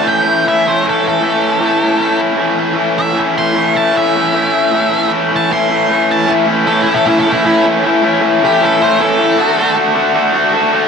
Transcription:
X:1
M:4/4
L:1/8
Q:1/4=154
K:A
V:1 name="Lead electric guitar"
=g2 e =c A A3- | A3 z4 e | z =c'2 a e4- | e2 z a =c'3 a |
z2 (3A E A (3E A E E z | z3 =G A =c A2- | A2 z6 |]
V:2 name="Overdriven electric guitar"
[A,,E,A,CE] [A,CE] [E,A,CE] [A,CE] [A,,E,A,CE] [A,CE] [E,A,CE]2 | [A,,E,A,CE] [A,CE] [E,A,CE] [A,CE] [A,,E,A,CE] [A,CE] [E,A,CE]2 | [A,,E,A,CE] [A,CE] [E,A,CE] [A,CE] [A,,E,A,CE] [A,CE] [E,A,CE]2 | [A,,E,A,CE] [A,CE] [E,A,CE] [A,CE] [A,,E,A,CE] [A,CE] [E,A,CE]2 |
[A,,E,A,CE] [A,,E,A,CE] [A,,E,A,CE] [A,,E,A,CE] [A,,E,A,CE] [A,,E,A,CE] [A,,E,A,CE] [A,,E,A,CE] | [A,,E,A,CE] [A,,E,A,CE] [A,,E,A,CE] [A,,E,A,CE] [A,,E,A,CE] [A,,E,A,CE] [A,,E,A,CE] [A,,E,A,CE] | [D,A,DF] [D,A,DF] [D,A,DF] [D,A,DF] [D,A,DF] [D,A,DF] [D,A,DF] [D,A,DF] |]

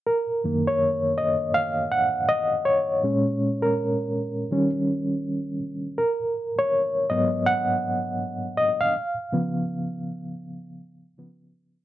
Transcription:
X:1
M:4/4
L:1/16
Q:"Swing 16ths" 1/4=81
K:F#
V:1 name="Reed electric piano"
A3 c3 d2 e2 f2 d2 c2- | c3 A6 z6 z | A3 c3 d2 f4 z2 d e- | e12 z4 |]
V:2 name="Reed electric piano" clef=bass
z2 [F,,D,A,]12- [F,,D,A,]2 | [A,,G,C]8 [D,=G,C]6 z2 | z6 [G,,F,B,]2 z8 | z2 [C,E,B,]2 z8 [C,E,B,]2 z2 |]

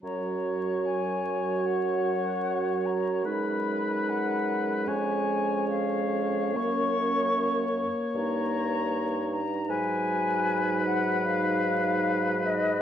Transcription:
X:1
M:4/4
L:1/8
Q:1/4=75
K:F#
V:1 name="Flute"
a2 g2 f3 a | b2 f2 g2 e2 | c'3 z a3 a | g3 f e3 d |]
V:2 name="Oboe"
c8 | B4 c4- | c6- c z | B8 |]
V:3 name="Clarinet"
F8 | D4 C4- | C3 z D4- | D8 |]
V:4 name="French horn" clef=bass
F,8 | G,8 | A,6- A, z | F,8 |]
V:5 name="Bassoon" clef=bass
F,,8- | F,,4 E,,4 | F,,3 z =G,,4 | G,,8 |]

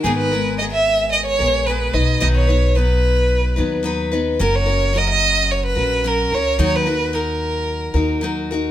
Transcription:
X:1
M:4/4
L:1/16
Q:1/4=110
K:G#m
V:1 name="Violin"
G B3 d e3 d c3 B2 d2 | d c3 B8 z4 | A c3 d d3 c B3 A2 c2 | c B3 A8 z4 |]
V:2 name="Steel-string acoustic guitar"
[G,,D,G,B,GA]2 [G,B,GA]2 [G,B,GA]6 [G,B,GA]2 [G,B,GA]2 [F,B,DB]2 | [B,,D,F,B,DB]2 [F,B,DB]2 [F,B,DB]6 [F,B,DB]2 [F,B,DB]2 [F,B,DB]2 | [F,CFA]2 [CFA]2 [F,CFA]6 [CFA]2 [F,CFA]2 [CFA]2 | [D,F,DFA]2 [DFA]2 [F,DFA]6 [DFA]2 [F,DFA]2 [DFA]2 |]
V:3 name="Upright bass" clef=bass
G,,,8- G,,,2 A,,,4 B,,,2 | B,,,8- B,,,2 D,,6 | F,,,8- F,,,2 A,,,4 C,,2 | D,,8- D,,2 D,,6 |]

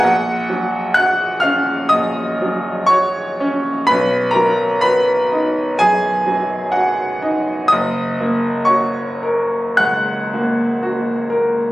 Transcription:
X:1
M:4/4
L:1/8
Q:1/4=62
K:F#
V:1 name="Upright piano"
[Ff]2 [ff'] [ee'] [dd']2 [cc']2 | [Bb] [Aa] [Bb]2 [Gg]2 [Ff] z | [dd']2 [cc']2 [ff']4 |]
V:2 name="Upright piano"
A,,, F, F C A,,, F, F C | B,,, F, F D F,, F,2 D | F,,, A, F A C,, A, F A |]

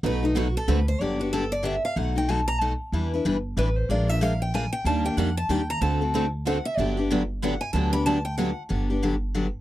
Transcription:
X:1
M:3/4
L:1/16
Q:"Swing" 1/4=187
K:Bphr
V:1 name="Steel-string acoustic guitar"
B2 ^D2 F2 A2 B2 c2 | [K:G] d2 F2 A2 d2 e2 =f2 | f2 g2 a2 _b2 a2 z2 | z8 B2 c2 |
d2 e2 =f2 g2 _a2 g2 | a2 g2 f2 a2 g2 _b2 | a6 z2 f2 e2 | d2 z6 f2 _a2 |
a2 b2 a2 g2 f3 z | z12 |]
V:2 name="Steel-string acoustic guitar"
[B,,F,A,^DF]2 [A,DF]2 [B,,F,A,DF]2 z2 [=D,A,CFA]2 z2 | [K:G] [D,F,B,DG]2 [B,DG]2 [D,F,B,DG]2 z2 [D,F,B,DG]2 z2 | [B,,F,A,^DF]2 [A,DF]2 [B,,F,A,DF]2 z2 [B,,F,A,DF]2 z2 | [E,G,DEB]2 [DEB]2 [E,G,DEB]2 z2 [E,G,DEB]2 z2 |
[=F,_A,D=F_B]2 [DFB]2 [F,A,DFB]2 z2 [F,A,DFB]2 z2 | [_E,G,_B,DG]2 [B,DG]2 [E,G,B,DG]2 z2 [E,G,B,DG]2 z2 | [D,A,CFA]2 [CFA]2 [D,A,CFA]2 z2 [D,A,CFA]2 z2 | [D,F,B,DG]2 [B,DG]2 [D,F,B,DG]2 z2 [D,F,B,DG]2 z2 |
[D,F,B,DG]2 [B,DG]2 [D,F,B,DG]2 z2 [D,F,B,DG]2 z2 | [D,F,B,DG]2 [B,DG]2 [D,F,B,DG]2 z2 [D,F,B,DG]2 z2 |]
V:3 name="Steel-string acoustic guitar"
[B,,F,A,^DFB]2 z2 [B,,F,A,DFB]2 z2 [=D,A,CFA]2 z2 | [K:G] z12 | z12 | z12 |
z12 | [_E,G,_B,DG]2 z2 [E,G,B,DG]2 z2 [E,G,B,DG]2 z2 | [D,A,CFA]2 z2 [D,A,CFA]2 z2 [D,A,CFA]2 z2 | [D,F,B,DG]2 z2 [D,F,B,DG]2 z2 [D,F,B,DG]2 z2 |
[D,F,B,DG]2 z2 [D,F,B,DG]2 z2 [D,F,B,DG]2 z2 | z12 |]
V:4 name="Upright bass" clef=bass
B,,,8 D,,4 | [K:G] G,,,12 | B,,,12 | E,,4 G,,,4 A,,,4 |
_B,,,12 | _E,,4 =F,,4 E,,4 | D,,12 | G,,,12 |
D,,12 | G,,,12 |]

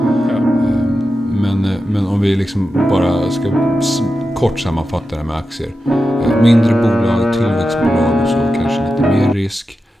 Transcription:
X:1
M:4/4
L:1/8
Q:"Swing 16ths" 1/4=77
K:B
V:1 name="Felt piano"
[B,,A,CD] [B,,A,CD]4 z2 [C,B,DE]- | [C,B,DE] [C,B,DE]4 z2 [C,B,DF] | [A,,A,Dc]4 [B,,A,Dc]3 [C,B,Ed] |]
V:2 name="Tenor saxophone" clef=bass
z8 | z6 z C, | A,,3 D, C,2 C, B,, |]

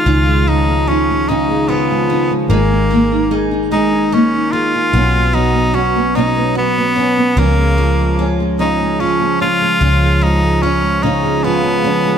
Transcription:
X:1
M:6/8
L:1/16
Q:3/8=49
K:C#mix
V:1 name="Tenor saxophone"
E2 D2 C2 D2 B,4 | A,4 z2 D2 C2 E2- | E2 D2 C2 D2 B,4 | A,4 z2 D2 C2 E2- |
E2 D2 C2 D2 B,4 |]
V:2 name="Steel-string acoustic guitar"
[D,E]2 G,2 E2 C2 E2 C2 | [D,D]2 D,2 D2 A,2 D2 A,2 | B,2 B,2 F2 C2 F2 C2 | [E,E]2 G,2 E2 C2 E2 C2 |
[E,E]2 G,2 E2 C2 E2 C2 |]
V:3 name="Nylon-string guitar" clef=bass
[C,D] G, E, G, D G, [C,D] G, E, G, D G, | [G,G] D A, D G D [G,G] D A, D G D | [B,,C] B, F, B, C B, [B,,C] B, F, B, C B, | [C,C] G, E, G, C G, [C,C] G, E, G, C G, |
[C,C] G, E, G, C G, [C,C] G, E, G, C G, |]
V:4 name="Fingered electric bass" clef=bass
C,,12 | G,,,12 | B,,,12 | C,,12 |
C,,12 |]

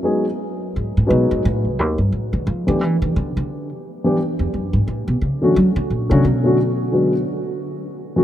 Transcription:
X:1
M:4/4
L:1/8
Q:"Swing" 1/4=175
K:Bdor
V:1 name="Grand piano"
[F,G,B,^DG] z4 z [F,G,B,DB]2 | z6 z [E,A,B,D=G] | z6 z [E,=G,B,D=G] | z6 z [D,F,A,CF] |
z3 [D,F,A,CF] z [D,F,A,CF] z2 | [D,F,G,B,F] z6 [E,F,A,CF] |]
V:2 name="Upright bass" clef=bass
z4 G,, A,, B,, G,, | A,, =C,, _E,, =G,, A,, D, =F, _E, | E, ^D, =D, D,2 z3 | z E,, F,, G,, A,, B,, C, E, |
F, D, ^A,, C, B,,4- | B,,2 z6 |]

